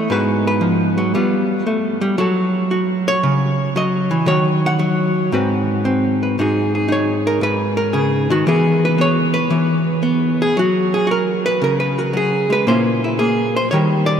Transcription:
0.10 1.13 G#2 medium
0.10 0.97 G#3 soft
0.10 1.14 B3 soft
0.10 1.13 F#4 soft
0.10 0.46 B4 medium
0.47 2.19 B4 medium
0.61 0.97 F3 medium
0.98 1.13 F#3 medium
1.15 1.66 G3 medium
1.15 2.18 B3 soft
1.15 2.17 F4 soft
1.67 2.01 A3 medium
2.01 2.17 G3 medium
2.18 3.75 F#3 medium
2.18 2.71 F#4 soft
2.18 4.25 A4 soft
2.18 3.07 C#5 soft
2.71 4.27 F#4 medium
3.08 3.75 C#5 loud
3.23 4.25 C#3 medium
3.76 4.11 F#3 medium
3.76 4.28 D#5 medium
4.11 4.27 E3 medium
4.26 5.29 D#3 medium
4.26 4.78 F#3 soft
4.26 5.29 F#4 medium
4.26 5.15 C#5 medium
4.66 6.38 F#5 medium
4.79 5.31 F#3 medium
5.32 6.38 G#2 medium
5.32 5.84 C4 soft
5.32 6.35 F#4 soft
5.32 6.21 B4 soft
5.85 6.35 C4 medium
6.23 6.35 B4 soft
6.39 7.40 G#2 medium
6.39 6.87 D#4 soft
6.39 8.31 F#4 soft
6.39 6.75 G#4 soft
6.75 7.93 G#4 soft
6.88 8.43 D#4 medium
6.88 7.26 C#5 medium
7.27 7.42 A#4 medium
7.41 8.46 G#2 medium
7.41 7.77 B4 medium
7.77 7.93 A#4 medium
7.93 8.29 C#3 medium
7.93 8.29 G#4 medium
8.30 8.46 D#3 medium
8.30 8.46 F#4 medium
8.47 9.49 E3 medium
8.47 8.97 B3 soft
8.47 8.83 G#4 medium
8.85 8.99 B4 medium
8.98 9.50 B3 medium
8.98 9.33 C#5 medium
9.34 9.86 B4 medium
9.50 10.53 E3 medium
9.50 10.01 B3 soft
10.03 10.55 B3 medium
10.42 10.56 G#4 medium
10.57 12.12 F#3 medium
10.57 10.93 F#4 medium
10.94 11.09 G#4 medium
11.07 11.96 F#4 medium
11.11 11.45 A#4 medium
11.46 11.61 B4 loud
11.62 12.65 C#3 medium
11.62 11.79 A#4 medium
11.80 11.99 B4 medium
11.98 12.64 F#4 soft
11.98 12.14 A#4 medium
12.13 12.49 F#3 medium
12.13 12.51 G#4 medium
12.50 12.65 G#3 medium
12.50 12.67 B4 medium
12.67 13.69 A#2 medium
12.67 13.18 A#3 soft
12.67 13.69 C#4 soft
12.67 13.03 E4 soft
12.67 13.02 C5 medium
13.04 13.19 E4 medium
13.19 13.69 A#3 medium
13.19 13.54 G#4 medium
13.56 13.70 C5 medium
13.71 14.20 D#3 medium
13.71 14.20 G3 soft
13.71 14.20 G4 soft
13.71 14.20 A#4 soft
13.71 14.06 C#5 medium
14.06 14.20 D5 medium

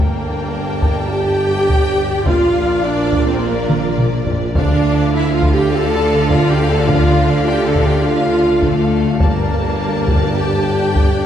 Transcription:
0.00 2.09 G1 medium
0.00 2.23 G1 medium
0.00 2.23 G2 medium
0.00 1.11 A#3 medium
0.00 1.12 A#3 medium
0.00 4.52 D4 medium
0.00 2.26 G4 medium
0.00 1.12 A#4 medium
0.00 4.55 D5 medium
0.00 2.23 G5 medium
0.00 2.22 A5 medium
0.82 taiko medium
1.09 2.07 G4 loud
1.09 2.27 G4 loud
1.09 2.26 G5 loud
1.69 taiko medium
2.24 4.52 A#1 medium
2.24 4.59 A#1 medium
2.24 4.53 A#2 medium
2.24 2.82 F4 loud
2.24 2.83 F4 loud
2.24 4.55 F4 loud
2.24 4.56 A#4 loud
2.24 4.53 D5 medium
2.24 2.84 F5 loud
2.24 taiko loud
2.83 3.27 D4 loud
2.83 3.28 D5 loud
3.12 taiko medium
3.25 3.41 C4 loud
3.25 3.41 C4 medium
3.25 3.43 C5 medium
3.39 3.98 A#3 loud
3.39 3.99 A#3 medium
3.39 4.00 A#4 loud
3.69 taiko mid medium
3.98 taiko low-mid medium
4.27 taiko low medium
4.54 9.21 D2 loud
4.54 9.04 D2 medium
4.54 9.21 D3 loud
4.54 5.09 D4 loud
4.54 9.16 D4 loud
4.54 5.11 D4 loud
4.54 9.16 F4 loud
4.54 9.20 A4 loud
4.54 9.16 D5 loud
4.54 5.11 D5 loud
4.54 9.16 F5 medium
4.54 taiko loud
5.14 5.34 E4 loud
5.14 5.34 E5 loud
5.34 5.53 F4 loud
5.34 5.53 F5 medium
5.43 taiko medium
5.53 5.72 G4 loud
5.53 5.73 G5 loud
5.71 6.30 A4 loud
5.71 6.31 A4 loud
5.71 6.30 A5 loud
6.30 6.49 F4 loud
6.30 6.51 F4 loud
6.30 6.49 F5 loud
6.30 taiko medium
6.49 6.69 G4 loud
6.49 6.70 G4 loud
6.49 6.69 G5 loud
6.68 6.88 A4 loud
6.68 6.89 A4 loud
6.68 6.89 A5 loud
6.86 7.46 F4 loud
6.86 7.47 F5 loud
6.86 taiko loud
7.46 7.66 G4 loud
7.46 7.65 G4 loud
7.46 7.65 G5 loud
7.65 7.86 A4 loud
7.65 7.85 A5 medium
7.75 taiko medium
7.83 8.05 G4 medium
7.83 8.05 G4 loud
7.83 8.04 G5 medium
8.03 8.63 F4 loud
8.03 8.62 F5 loud
8.62 9.21 A3 medium
8.62 9.21 A3 loud
8.62 9.20 A4 loud
8.62 taiko medium
9.20 11.26 G1 medium
9.20 11.26 G2 medium
9.20 10.36 A#3 loud
9.20 11.26 D4 medium
9.20 11.26 G4 loud
9.20 10.35 A#4 loud
9.20 11.26 D5 loud
9.20 11.26 A5 medium
9.20 taiko loud
10.08 taiko medium
10.36 11.26 G4 loud
10.36 11.26 G5 loud
10.96 taiko medium

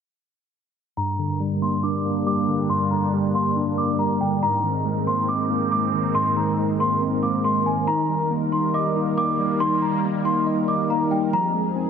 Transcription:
0.97 2.05 G2 loud
0.97 4.39 G3 medium
0.97 4.39 A#3 medium
0.97 4.39 D4 medium
0.97 11.29 A#4 medium
0.97 1.38 A#5 loud
1.19 2.27 D3 medium
1.40 2.26 G3 medium
1.62 2.04 A#3 medium
1.62 1.81 C6 medium
1.83 2.91 D4 medium
1.83 2.24 D6 medium
2.05 3.13 A#3 medium
2.27 3.12 G3 medium
2.27 2.67 D6 medium
2.48 2.90 D3 medium
2.70 3.78 G2 medium
2.70 2.89 C6 loud
2.91 3.99 D3 medium
2.91 3.10 A#5 medium
3.13 3.98 G3 medium
3.35 3.76 A#3 medium
3.35 3.54 C6 medium
3.56 4.43 D4 loud
3.78 4.42 A#3 medium
3.78 3.97 D6 medium
3.99 4.42 G3 medium
3.99 4.18 A#5 medium
4.21 4.43 D3 medium
4.21 4.40 G5 medium
4.43 5.51 G#2 loud
4.43 7.84 G#3 medium
4.43 7.84 C4 medium
4.43 11.90 D#4 medium
4.43 4.83 A#5 loud
4.64 5.72 D#3 medium
4.85 5.71 G#3 medium
5.07 5.49 A#3 medium
5.07 5.26 C6 medium
5.28 6.37 C4 medium
5.28 5.69 D6 medium
5.50 6.58 A#3 medium
5.72 6.58 G#3 medium
5.72 6.12 D6 medium
5.94 6.36 D#3 medium
6.15 7.23 G#2 medium
6.15 6.34 C6 loud
6.37 7.45 D#3 medium
6.37 6.55 A#5 medium
6.59 7.43 G#3 medium
6.80 7.22 A#3 medium
6.80 6.99 C6 medium
7.02 7.88 C4 medium
7.23 7.88 A#3 medium
7.23 7.42 D6 medium
7.44 7.88 G#3 medium
7.44 7.63 C6 medium
7.66 7.87 D#3 medium
7.66 7.85 G#5 medium
7.87 8.96 D#3 loud
7.87 11.30 G3 medium
7.87 11.30 A#3 medium
7.87 8.28 A#5 loud
8.10 9.17 G3 medium
8.31 9.16 A#3 medium
8.52 8.95 D#4 medium
8.52 8.71 C6 medium
8.74 9.82 D#5 loud
8.74 9.15 D6 medium
8.96 10.04 D#4 medium
9.18 10.03 A#3 medium
9.18 9.58 D6 medium
9.40 9.81 G3 medium
9.60 10.68 D#3 medium
9.60 9.79 C6 loud
9.82 10.90 G3 medium
9.82 10.01 A#5 medium
10.04 10.89 A#3 medium
10.25 10.67 D#4 medium
10.25 10.44 C6 medium
10.46 11.33 D#5 medium
10.68 11.33 D#4 medium
10.68 10.87 D6 medium
10.90 11.33 A#3 medium
10.90 11.09 A#5 medium
11.11 11.33 G3 medium
11.11 11.30 G5 medium
11.33 11.90 F3 medium
11.33 11.90 C4 medium
11.33 11.90 G#4 medium
11.33 11.74 A#5 loud
11.54 11.90 G#3 medium
11.76 11.90 C4 medium

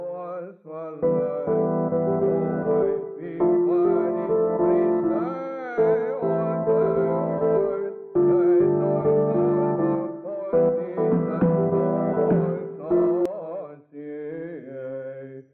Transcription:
1.02 1.19 E3 medium
1.02 1.19 G3 medium
1.02 1.19 B3 medium
1.02 1.19 E4 loud
1.02 1.24 B4 medium
1.47 1.88 E3 medium
1.47 1.88 G3 medium
1.47 1.88 B3 medium
1.47 1.88 E4 medium
1.47 1.58 A4 medium
1.92 2.19 E3 medium
1.92 2.19 G3 medium
1.92 2.19 B3 medium
1.92 2.19 E4 medium
1.92 2.02 B4 medium
2.07 2.17 G4 medium
2.21 2.62 E3 medium
2.21 2.62 G3 medium
2.21 2.62 B3 medium
2.21 2.63 E4 loud
2.21 2.32 G4 medium
2.66 2.82 E3 medium
2.66 2.82 G3 medium
2.66 2.82 B3 medium
2.66 2.82 E4 medium
2.66 2.77 A4 medium
2.81 3.23 G4 medium
3.40 3.56 F3 medium
3.40 3.56 A3 medium
3.40 3.56 D4 medium
3.40 3.56 E4 medium
3.40 3.51 F4 medium
3.70 3.81 F4 medium
3.84 4.26 F3 medium
3.84 4.26 A3 medium
3.84 4.26 D4 medium
3.84 4.26 E4 medium
3.84 3.95 G4 medium
4.29 4.57 F3 medium
4.29 4.57 A3 medium
4.29 4.57 D4 medium
4.29 4.57 E4 medium
4.29 4.40 A4 medium
4.59 5.00 F3 medium
4.59 5.00 A3 medium
4.59 5.00 D4 medium
4.59 5.00 E4 loud
4.59 4.70 F4 medium
5.03 5.19 F3 medium
5.03 5.20 A3 medium
5.03 5.20 D4 medium
5.03 5.14 E4 medium
5.03 5.20 E4 medium
5.77 5.94 E3 medium
5.77 5.94 A3 medium
5.77 5.94 C4 medium
5.77 5.94 E4 medium
5.77 5.99 A4 medium
6.22 6.63 E3 medium
6.22 6.63 A3 medium
6.22 6.63 C4 medium
6.22 6.63 E4 medium
6.22 6.33 G4 medium
6.67 6.94 E3 medium
6.67 6.94 A3 medium
6.67 6.94 C4 medium
6.67 6.94 E4 medium
6.67 6.77 A4 medium
6.82 6.92 G4 medium
6.96 7.37 E3 medium
6.96 7.37 A3 medium
6.96 7.38 C4 medium
6.96 7.38 E4 loud
6.96 7.07 G4 medium
7.41 7.57 E3 medium
7.41 7.57 A3 medium
7.41 7.57 C4 medium
7.41 7.57 E4 medium
7.41 7.52 A4 medium
7.56 7.98 G4 medium
8.15 8.31 D3 medium
8.15 8.31 G3 medium
8.15 8.32 A3 medium
8.15 8.32 D4 medium
8.15 8.26 F4 loud
8.45 8.56 F4 medium
8.60 9.01 D3 medium
8.60 9.01 G3 medium
8.60 9.01 A3 medium
8.60 9.01 D4 medium
8.60 8.71 G4 medium
9.04 9.32 D3 medium
9.04 9.32 G3 medium
9.04 9.32 A3 medium
9.04 9.32 D4 medium
9.04 9.15 A4 medium
9.34 9.75 D3 medium
9.34 9.75 G3 medium
9.34 9.75 A3 medium
9.34 9.75 D4 loud
9.34 9.45 F4 medium
9.78 9.95 D3 medium
9.78 9.95 G3 medium
9.78 9.95 A3 medium
9.78 9.95 D4 medium
9.78 9.89 E4 medium
10.53 10.69 E3 medium
10.53 10.69 G3 medium
10.53 10.69 B3 medium
10.53 10.69 E4 loud
10.53 10.74 B4 loud
10.97 11.38 E3 medium
10.97 11.38 G3 medium
10.97 11.39 B3 medium
10.97 11.39 E4 medium
10.97 11.08 A4 medium
11.12 snare medium
11.41 11.69 E3 medium
11.41 11.69 G3 medium
11.41 11.69 B3 medium
11.41 11.70 E4 medium
11.41 11.53 B4 medium
11.41 finger snap medium
11.41 snare loud
11.57 11.68 G4 medium
11.72 12.13 E3 medium
11.72 12.13 G3 medium
11.72 12.13 B3 medium
11.72 12.13 E4 medium
11.72 11.83 G4 medium
12.16 12.32 E3 medium
12.16 12.32 G3 medium
12.16 12.33 B3 medium
12.16 12.33 E4 medium
12.16 12.27 A4 medium
12.31 12.73 G4 medium
12.31 finger snap medium
12.31 snare loud
12.90 13.07 F3 medium
12.90 13.07 A3 medium
12.90 13.07 D4 medium
12.90 13.07 E4 loud
12.90 13.01 F4 loud
13.20 13.26 F4 medium

